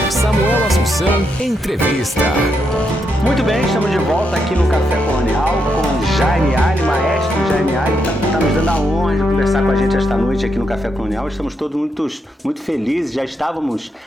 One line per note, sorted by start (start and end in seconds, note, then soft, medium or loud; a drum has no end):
0.00 0.12 G3 medium
0.00 0.12 G4 medium
0.00 0.12 G5 medium
0.15 0.66 C2 loud
0.15 0.24 A#3 medium
0.15 0.45 C4 medium
0.15 0.25 G4 medium
0.15 0.24 A#4 medium
0.15 0.45 C5 medium
0.15 0.45 D5 medium
0.15 cowbell medium
0.15 high conga soft
0.15 low agogo medium
0.15 short guiro medium
0.33 0.85 C4 loud
0.33 0.86 G4 medium
0.33 0.85 C5 loud
0.33 cowbell loud
0.33 high conga soft
0.33 low conga medium
0.33 low agogo loud
0.33 claves medium
0.52 0.67 C4 loud
0.52 0.67 C5 medium
0.52 0.67 D5 loud
0.52 high conga soft
0.52 low conga medium
0.70 1.04 D#2 loud
0.70 1.00 G3 medium
0.70 1.00 G4 medium
0.70 1.01 G5 medium
0.70 cowbell medium
0.70 high conga medium
0.70 low timbale medium
0.70 low agogo loud
0.70 short guiro medium
0.70 claves medium
0.88 1.07 D4 medium
0.88 1.06 A#4 medium
0.88 1.07 D5 loud
0.88 low agogo medium
0.88 short guiro medium
1.06 1.20 D#2 loud
1.06 1.16 D#4 medium
1.06 1.18 F4 medium
1.06 1.18 G4 loud
1.06 1.16 G4 loud
1.06 1.18 A#4 loud
1.06 1.16 A#4 loud
1.06 1.16 D#5 loud
1.06 cowbell medium
1.06 high conga loud
1.06 high timbale loud
1.06 long guiro loud
1.06 claves loud
1.79 1.93 D2 loud
1.79 1.89 D4 medium
1.79 1.92 D4 loud
1.79 1.92 F#4 loud
1.79 1.89 A4 loud
1.79 1.92 A4 loud
1.79 1.89 C5 loud
1.79 1.89 D5 loud
1.79 cowbell loud
1.79 high conga medium
1.79 high timbale loud
1.79 long guiro medium
1.79 claves loud
1.99 2.07 C4 medium
2.16 2.30 D2 loud
2.16 2.27 A2 medium
2.16 2.34 A3 medium
2.16 2.29 D4 medium
2.16 2.26 D4 loud
2.16 2.28 F#4 medium
2.16 2.29 A4 medium
2.16 2.26 A4 loud
2.16 2.26 C5 loud
2.16 2.26 D5 loud
2.16 cowbell loud
2.16 high conga loud
2.16 high timbale loud
2.16 long guiro loud
2.16 claves loud
2.21 2.29 D3 medium
2.34 2.48 D2 medium
2.34 2.53 D4 loud
2.34 2.44 D4 medium
2.34 2.47 D4 loud
2.34 2.47 F#4 loud
2.34 2.44 A4 medium
2.34 2.47 A4 loud
2.34 2.44 C5 loud
2.34 2.44 D5 medium
2.34 cowbell loud
2.34 high conga loud
2.34 high timbale loud
2.34 long guiro loud
2.34 claves loud
2.39 2.46 A#2 medium
2.39 2.47 D3 medium
2.52 3.06 D3 medium
2.52 cowbell loud
2.52 high conga soft
2.52 low agogo loud
2.52 long guiro medium
2.57 3.07 A3 loud
2.72 3.02 A#2 medium
2.72 3.02 A4 medium
2.72 3.02 D5 medium
2.72 high conga soft
2.90 cowbell medium
2.90 high conga loud
2.90 low timbale medium
2.90 low agogo medium
2.90 short guiro medium
3.08 3.60 C2 loud
3.08 3.39 G3 medium
3.08 3.39 G4 medium
3.08 3.39 G5 medium
3.08 cowbell medium
3.08 high conga soft
3.08 low agogo medium
3.08 short guiro medium
3.12 3.40 D#3 medium
3.12 3.41 G3 loud
3.26 cowbell loud
3.26 high conga soft
3.26 low conga medium
3.26 low agogo loud
3.26 long guiro medium
3.26 claves medium
3.40 3.46 A3 medium
3.45 3.60 C4 loud
3.45 3.60 C5 medium
3.45 3.60 D5 medium
3.45 high conga soft
3.49 4.02 D#3 medium
3.49 4.02 G3 loud
3.62 4.49 D#2 loud
3.62 3.94 G3 medium
3.62 3.94 G4 medium
3.62 3.94 G5 medium
3.62 cowbell medium
3.62 high conga medium
3.62 low timbale medium
3.62 low agogo loud
3.62 short guiro medium
3.62 claves medium
3.81 low agogo medium
3.81 short guiro medium
3.99 4.30 G3 medium
3.99 4.30 G4 medium
3.99 4.31 G5 medium
3.99 cowbell loud
3.99 low agogo medium
3.99 long guiro medium
4.03 4.57 A#2 medium
4.03 4.57 F3 loud
4.18 high conga soft
4.36 4.52 A#3 medium
4.36 4.52 A#4 medium
4.36 4.53 D#5 medium
4.36 cowbell medium
4.36 high conga loud
4.36 low timbale medium
4.36 low agogo loud
4.36 short guiro medium
4.36 claves medium
4.55 5.06 D2 medium
4.55 5.08 A2 medium
4.55 5.07 D3 loud
4.55 4.85 F#3 medium
4.55 4.86 F#4 medium
4.55 4.86 F#5 medium
4.55 high conga soft
4.55 short guiro medium
4.73 cowbell loud
4.73 high conga soft
4.73 low agogo medium
4.73 long guiro medium
4.91 5.22 A3 loud
4.91 5.23 A4 medium
4.91 5.23 C5 loud
4.91 high conga soft
4.91 low agogo loud
4.91 claves medium
5.09 5.96 G1 loud
5.09 5.28 A2 medium
5.09 5.29 D3 loud
5.09 cowbell medium
5.09 high conga soft
5.09 low timbale medium
5.09 short guiro medium
5.28 5.39 A#2 medium
5.28 5.39 D3 medium
5.28 5.59 G3 medium
5.28 5.59 G4 loud
5.28 5.59 G5 medium
5.28 cowbell medium
5.28 high conga medium
5.28 low agogo medium
5.28 short guiro medium
5.46 6.00 D3 medium
5.46 5.99 A3 loud
5.46 cowbell loud
5.46 high conga soft
5.46 low agogo loud
5.46 long guiro medium
5.46 claves medium
5.65 5.96 A#2 medium
5.65 5.96 A4 medium
5.65 5.96 D5 medium
5.65 high conga soft
5.84 cowbell medium
5.84 high conga loud
5.84 low timbale medium
5.84 low agogo medium
5.84 short guiro medium
6.02 6.54 C2 loud
6.02 6.54 D#3 medium
6.02 6.32 G3 loud
6.02 6.54 G3 loud
6.02 6.32 G4 medium
6.02 6.33 G5 medium
6.02 cowbell medium
6.02 high conga soft
6.02 low agogo medium
6.02 short guiro medium
6.20 cowbell loud
6.20 high conga soft
6.20 low conga medium
6.20 low agogo loud
6.20 long guiro medium
6.20 claves medium
6.39 6.54 C4 medium
6.39 6.54 C5 medium
6.39 6.54 D5 medium
6.39 high conga soft
6.39 low conga medium
6.57 7.44 D#2 loud
6.57 6.87 G3 medium
6.57 6.88 G4 medium
6.57 6.88 G5 medium
6.57 cowbell medium
6.57 high conga medium
6.57 low timbale medium
6.57 low agogo loud
6.57 short guiro medium
6.57 claves medium
6.76 6.94 G3 medium
6.76 6.93 A#3 loud
6.76 low agogo medium
6.76 short guiro medium
6.94 7.32 F3 medium
6.94 7.25 G3 medium
6.94 7.32 A3 loud
6.94 7.25 G4 medium
6.94 7.25 G5 medium
6.94 cowbell loud
6.94 low agogo loud
6.94 long guiro medium
7.12 high conga soft
7.30 7.67 D#3 medium
7.30 7.66 G3 loud
7.30 7.46 A#3 medium
7.30 7.46 A#4 medium
7.30 7.47 D#5 medium
7.30 cowbell medium
7.30 high conga loud
7.30 low timbale medium
7.30 low agogo loud
7.30 short guiro medium
7.30 claves medium
7.49 8.01 D2 loud
7.49 7.80 F#3 medium
7.49 7.80 F#4 medium
7.49 7.80 F#5 medium
7.49 high bongo medium
7.49 high conga soft
7.49 short guiro medium
7.68 8.20 D3 medium
7.68 8.20 F#3 medium
7.68 cowbell loud
7.68 high bongo medium
7.68 low agogo loud
7.68 long guiro medium
7.86 8.16 A3 medium
7.86 8.17 A4 medium
7.86 8.17 C5 medium
7.86 low bongo medium
7.86 high conga soft
7.86 high timbale medium
7.86 low agogo loud
7.86 claves medium
7.98 high timbale medium
8.04 8.37 G1 loud
8.04 cowbell medium
8.04 low bongo medium
8.04 short guiro medium
8.22 8.38 G3 medium
8.22 8.38 G4 medium
8.22 8.38 G5 loud
8.22 cowbell medium
8.22 low bongo loud
8.22 high conga medium
8.22 low timbale medium
8.22 low agogo medium
8.22 short guiro medium
8.41 11.44 G1 loud
8.41 11.44 G3 medium
8.41 11.46 G3 loud
8.41 11.44 D4 medium
8.41 11.44 G4 medium
8.41 11.44 A4 medium
8.41 11.45 A#4 medium
8.41 11.45 D5 loud
8.41 low bongo loud
8.41 low conga loud
8.41 low timbale loud
8.41 long guiro loud
8.41 claves medium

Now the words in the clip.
Samuel Assunção, entrevista. Muito bem, estamos de volta aqui no Café Colonial com Jaime Ali, maestro Jaime Ali, que está tá nos dando a honra de conversar com a gente esta noite aqui no Café Colonial. Estamos todos muito, muito felizes, já estávamos